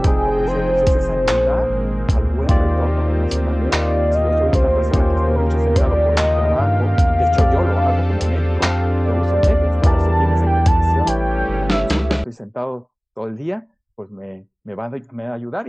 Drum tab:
HH |x---x-x---x-|x---x-x---x-|x---x-x---x-|x---x-x---x-|
CP |------x-----|------x-----|------x-----|------x-----|
SD |------------|------------|------------|------------|
BD |o---o-----o-|o---------o-|o---o-----o-|o---------o-|

HH |x---x-x---x-|
CP |------------|
SD |---------ooo|
BD |o---o-------|